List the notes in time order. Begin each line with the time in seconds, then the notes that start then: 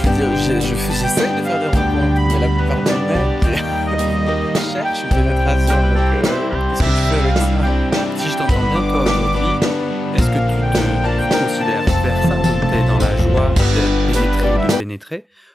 Already playing: G3 G4
0.04 G1 G2 D3 G3 B3 D4 G4 G5, kick, closed hi-hat
0.32 D3
0.61 G3 B3 D4 G4, closed hi-hat
0.90 B3 A5
1.03 G5
1.17 G3 B3 D4 G4, snare, closed hi-hat
1.45 G4 F5
1.73 D2 G2 D3 G3 B3 D4 G4 G5, kick, closed hi-hat
2.01 D3
2.16 B5
2.30 G3 B3 D4 G4, closed hi-hat
2.58 B3 B4
2.86 G3 B3 D4 G4 D5, snare, closed hi-hat
3.14 C2 G3 B3 D4 G4
3.42 D#2 D#3 G3 A#3 D#4 G4 G5, kick, closed hi-hat
3.71 G3
3.87 D#5
3.98 G3 A#3 D#4 G4, closed hi-hat
4.26 A#3 D#4 G4
4.55 G3 A#3 D#4 G4 F5, snare, closed hi-hat
4.83 G4 G5
5.11 C2 C3 G3 C4 E4 G4, kick, closed hi-hat
5.40 G3
5.67 G3 C4 E4 G4 C5, closed hi-hat
5.84 B4
5.95 C4 E4 G4 A4
6.10 G4
6.24 G3 C4 E4 G4 C5, snare, closed hi-hat
6.51 C2 G4 C5
6.80 C2 C3 G3 D4 E4 G4 E5, kick, crash
7.09 G3
7.22 F5
7.36 G3 D4, snare, ride
7.40 E4 G4
7.62 C4 G4 G5
7.67 D4 E4
7.90 G5, snare, ride
7.95 G3 D4 E4 G4
8.19 G3 G5
8.48 G1 G2 D3 G3 B3 D4 B5, kick, ride
8.52 B4
8.75 D3 D6
9.06 G3 B3 D4 B4, snare, ride
9.34 G3 B3 D4 B4
9.62 G3 B3 D4 B4, snare, ride
9.91 G3
10.18 A#1 A#2 D3 F3 A#3 D4 A#4 F5, kick, ride, tambourine
10.47 D3
10.62 G5
10.75 D3 F3 A#3 D4 A#4, snare, ride, tambourine
11.04 F3 A#3 D4 A#4 A5
11.18 G5
11.31 F3 A#3 D4 A#4, snare, ride, tambourine
11.60 D3 A5
11.87 F1 F2 F3 C4 F4 A4, kick, snare, tambourine
12.03 tambourine
12.15 C3, tambourine
12.24 high tom
12.31 tambourine
12.44 F3 C4 F4 A4, high tom, tambourine
12.62 mid tom
12.72 B1 A3, tambourine
12.86 tambourine
13.00 A1 F3 C4 F4 A4, mid tom, tambourine
13.19 floor tom
13.29 G1 F3
13.37 floor tom
13.56 G1 G2 D3 G3 B3 D4 G4 B4, kick, crash, tambourine
13.84 G3 B3 D4 G4, tambourine
14.12 G2 D3 G3 B3 D4 G4 B4, closed hi-hat, tambourine
14.17 B4
14.41 G3 B3 D4 G4 B4 D5
14.56 E5, muted overdriven electric guitar stroke
14.69 G3 B3 D4 G5, snare, closed hi-hat, tambourine
14.73 B4